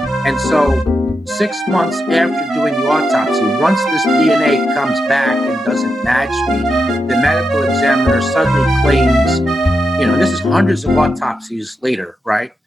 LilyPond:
<<
  \new Staff \with { instrumentName = "Accordion" } { \time 3/4 \key c \minor \tempo 4 = 150 c''2 r4 | \key f \minor c''8 g''8 f''8 ees''8 f''8 f''8 | e''8 d''8 f''8 e''8 d''4 | c''8 g''8 f''8 e''8 f''8 f''8 |
ees''8 des''8 ees''8 des''8 c''4 | des''8 aes''8 f''16. f''32 ees''8 f''8 f''8 | ees''8 des''8 f''8 ees''8 des''4 | c''8 g''8 f''8 e''8 f''8 ees''8~ |
ees''2 r4 | f''8 r2 r8 | }
  \new Staff \with { instrumentName = "Upright piano" } { \time 3/4 \key c \minor r4 <bes c' ees' g'>8 r8 <bes c' ees' g'>8 r8 | \key f \minor r4 <aes c' f' g'>8 r8 <aes c' f' g'>8 r8 | r4 <b d' f' g'>8 r8 <b d' f' g'>8 r8 | r4 <bes c' e' g'>8 r8 <bes c' e' g'>8 r8 |
r4 <bes c' ees' aes'>8 r8 <bes c' ees' aes'>8 r8 | r4 <bes des' f' aes'>8 r8 <bes des' f' aes'>8 r8 | r4 <bes des' ges' aes'>8 r8 <bes des' ges' aes'>8 r8 | r4 <g c' e' g'>8 r8 <g c' e' g'>8 r8 |
r4 <aes c' ees' f'>8 r8 <aes c' ees' f'>8 r8 | <aes c' ees' f'>8 r2 r8 | }
  \new Staff \with { instrumentName = "Clarinet" } { \time 3/4 \key c \minor g2 r4 | \key f \minor aes8 ees'8 c'8 c'8 c'8 des'8 | b8 b8 d'8 c'8 b4 | g8 e'8 c'8 c'8 c'8 des'8 |
c'8 bes8 c'8 bes8 aes4 | bes8 f'8 des'16. des'32 c'8 des'8 des'8 | bes8 bes8 des'8 c'8 bes4 | g8 e'8 c'8 c'8 c'8 c'8~ |
c'2 r4 | c'8 r2 r8 | }
  \new Staff \with { instrumentName = "Upright bass" } { \clef bass \time 3/4 \key c \minor c,4. d,8 ees,8 f,8 | \key f \minor r2. | r2. | r2. |
r2. | des,2 f,4 | ges,2 ges,4 | c,2 e,4 |
f,2 aes,4 | f,,8 r2 r8 | }
>>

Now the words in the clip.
And so, six months after doing the autopsy, once this DNA comes back and doesn't match me, the medical examiner suddenly claims, you know, and this is hundreds of autopsies later, right?